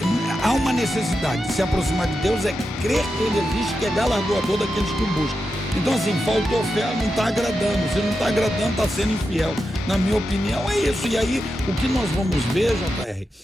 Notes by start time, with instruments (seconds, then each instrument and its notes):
0.01 picked electric bass A1, lead electric guitar B5, crash
0.06 distorted electric guitar A2 E3, lead electric guitar E4
0.15 picked electric bass A1, distorted electric guitar A2 E3
0.21 distorted electric guitar A2 E3
0.28 distorted electric guitar A2 E3
0.37 picked electric bass G1, distorted electric guitar A2 E3, lead electric guitar E4 A5, crash
0.45 distorted electric guitar A2 E3
0.53 distorted electric guitar A2 E3
0.57 picked electric bass A1, distorted electric guitar A2, kick
0.61 distorted electric guitar E3
0.69 distorted electric guitar A2 E3
0.74 picked electric bass A1, distorted electric guitar A2 E3, lead electric guitar F#5, crash
0.79 lead electric guitar C4
0.84 distorted electric guitar A2 E3
0.92 picked electric bass A1, distorted electric guitar A2 E3
0.99 distorted electric guitar A2 E3
1.07 distorted electric guitar A2 E3
1.12 picked electric bass E1, distorted electric guitar A2, lead electric guitar C4 E5, kick, crash
1.16 distorted electric guitar E3
1.22 distorted electric guitar A2 E3
1.30 picked electric bass A#1, lead electric guitar D#4 F#5
1.48 picked electric bass B0, distorted electric guitar B1 F#2, snare, crash
1.56 distorted electric guitar B1 F#2
1.63 picked electric bass B0, distorted electric guitar B1 F#2
1.72 distorted electric guitar B1 F#2
1.79 distorted electric guitar B1 F#2
1.85 picked electric bass B0, distorted electric guitar B1 F#2, kick, crash
1.95 distorted electric guitar B1 F#2
2.03 distorted electric guitar B1 F#2, kick
2.10 distorted electric guitar B1 F#2
2.17 distorted electric guitar B1 F#2
2.22 picked electric bass F#1, distorted electric guitar B1 F#2, kick
2.33 distorted electric guitar B1 F#2
2.41 distorted electric guitar B1 F#2
2.48 distorted electric guitar B1 F#2
2.57 picked electric bass B0, distorted electric guitar B1 F#2, snare
2.65 distorted electric guitar B1 F#2
2.73 distorted electric guitar B1 F#2
2.78 picked electric bass B0, distorted electric guitar B1 F#2, floor tom
2.88 distorted electric guitar B1 F#2
2.94 picked electric bass E1, distorted electric guitar E2 B2 E3, lead electric guitar G4 B5, kick, crash
3.02 distorted electric guitar E2 B2
3.11 distorted electric guitar E2 B2
3.15 picked electric bass E1, distorted electric guitar E2
3.19 distorted electric guitar B2
3.25 distorted electric guitar E2 B2
3.32 picked electric bass D#2, distorted electric guitar E2 B2, lead electric guitar E4 A5, crash
3.42 distorted electric guitar E2 B2
3.49 picked electric bass E1, distorted electric guitar E2 B2 E3, kick
3.57 distorted electric guitar E2 B2
3.66 picked electric bass E1, distorted electric guitar E2 B2, lead electric guitar E4 G5
3.70 distorted electric guitar E2 B2, crash
3.80 distorted electric guitar E2 B2
3.87 picked electric bass E1, distorted electric guitar E2 B2, lead electric guitar F#4 A5
3.96 distorted electric guitar E2 B2
4.04 picked electric bass B0, distorted electric guitar E2 B2, lead electric guitar G4 B5, kick, crash
4.11 distorted electric guitar E2 B2
4.20 distorted electric guitar E2 B2
4.24 picked electric bass B0, distorted electric guitar E2 B2, lead electric guitar G4 C6
4.35 distorted electric guitar E2 B2
4.43 picked electric bass C1, distorted electric guitar C2 G2 C3, snare, crash
4.49 distorted electric guitar C2 G2
4.58 picked electric bass C1, distorted electric guitar C2 G2
4.66 distorted electric guitar C2 G2
4.72 distorted electric guitar C2 G2
4.80 picked electric bass C1, distorted electric guitar C2 G2, kick, crash
4.89 distorted electric guitar C2 G2
4.96 distorted electric guitar C2 G2 C3, kick
5.04 distorted electric guitar C2 G2
5.11 distorted electric guitar C2 G2
5.16 picked electric bass G1, distorted electric guitar C2 G2, crash
5.26 distorted electric guitar C2 G2
5.34 distorted electric guitar C2 G2
5.41 distorted electric guitar C2 G2
5.49 picked electric bass G1, distorted electric guitar C2 G2
5.53 distorted electric guitar C2 G2, crash
5.65 distorted electric guitar C2 G2
5.72 picked electric bass A1, distorted electric guitar A2 E3 A3, kick
5.80 distorted electric guitar A2 E3
5.87 picked electric bass A1, distorted electric guitar A2 E3, crash
5.92 distorted electric guitar A2 E3, lead electric guitar C4 E5
6.02 distorted electric guitar A2 E3
6.08 picked electric bass A1, distorted electric guitar A2 E3, lead electric guitar D#4 F#5
6.18 distorted electric guitar A2 E3
6.26 picked electric bass G1, distorted electric guitar A2 E3 A3, lead electric guitar G5, crash
6.30 distorted electric guitar A2 E3, lead electric guitar E4
6.42 picked electric bass A1, distorted electric guitar A2 E3, kick
6.46 distorted electric guitar A2 E3, lead electric guitar F#4 A5
6.57 distorted electric guitar A2 E3
6.63 picked electric bass A1, distorted electric guitar A2 E3, lead electric guitar C4 F#5, crash
6.72 distorted electric guitar A2 E3
6.80 picked electric bass A1, distorted electric guitar A2 E3
6.88 distorted electric guitar A2 E3
6.95 distorted electric guitar A2 E3
7.00 picked electric bass E1, distorted electric guitar A2, lead electric guitar C4 E5, kick, crash
7.04 distorted electric guitar E3
7.10 distorted electric guitar A2 E3
7.18 picked electric bass A#1, lead electric guitar C4 E5
7.36 picked electric bass B0, distorted electric guitar B1 F#2 B2, lead electric guitar B3 D#5, snare, crash
7.44 distorted electric guitar B1 F#2
7.52 picked electric bass B0, distorted electric guitar B1 F#2
7.60 distorted electric guitar B1 F#2
7.67 distorted electric guitar B1 F#2
7.74 picked electric bass B0, distorted electric guitar B1 F#2, kick, crash
7.81 distorted electric guitar B1 F#2
7.89 distorted electric guitar B1 F#2 B2, kick
7.96 distorted electric guitar B1 F#2
8.05 distorted electric guitar B1 F#2
8.11 picked electric bass F#1, distorted electric guitar B1 F#2, snare
8.20 distorted electric guitar B1 F#2
8.27 distorted electric guitar B1 F#2, high tom
8.35 distorted electric guitar B1 F#2
8.43 distorted electric guitar B1 F#2
8.47 picked electric bass B0, distorted electric guitar B1, mid tom
8.52 distorted electric guitar F#2
8.58 distorted electric guitar B1 F#2
8.64 picked electric bass B0, distorted electric guitar B1 F#2, floor tom
8.73 distorted electric guitar B1 F#2
8.82 picked electric bass B0, distorted electric guitar B1 F#2 B2, kick, crash, china
9.02 picked electric bass C1, distorted electric guitar C2 G2 C3, kick
9.19 picked electric bass B0, distorted electric guitar B1 F#2, kick, china
9.38 picked electric bass B0, distorted electric guitar B1 F#2 B2, kick
9.55 picked electric bass B0, distorted electric guitar B1 F#2, snare, china
9.74 picked electric bass F#1, distorted electric guitar F#2 C#3 F#3, kick
9.92 picked electric bass D#1, distorted electric guitar D#2 A#2 D#3, kick, china
10.12 picked electric bass F#1, distorted electric guitar F#2 C#3 F#3, kick
10.30 picked electric bass G1, distorted electric guitar G2 D3 G3, kick, china
10.46 picked electric bass A1, distorted electric guitar A2 E3 A3, kick
10.66 picked electric bass B0, distorted electric guitar B1 F#2 B2, kick, china
10.84 picked electric bass C1, distorted electric guitar C2 G2 C3, kick
11.04 snare, china
11.21 picked electric bass D#1, distorted electric guitar D#2 A#2 D#3, kick
11.41 china
11.58 picked electric bass B0, distorted electric guitar B1 F#2 B2, kick
11.77 picked electric bass B0, distorted electric guitar B1 F#2 B2, kick, china
11.95 picked electric bass C1, distorted electric guitar C2 G2 C3, kick
12.13 picked electric bass B0, distorted electric guitar B1 F#2, kick, china
12.32 picked electric bass B0, distorted electric guitar B1 F#2 B2, kick
12.50 picked electric bass B0, distorted electric guitar B1 F#2, snare, china
12.69 picked electric bass F#1, distorted electric guitar F#2 C#3 F#3, kick
12.87 picked electric bass D#1, distorted electric guitar D#2 A#2 D#3, kick, china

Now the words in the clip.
Há uma necessidade de se aproximar de Deus, é crer que Ele existe, que é galardoador daqueles que o buscam. Então, assim, faltou fé, não está agradando. Se não está agradando, está sendo infiel. Na minha opinião, é isso. E aí, o que nós vamos ver, JR,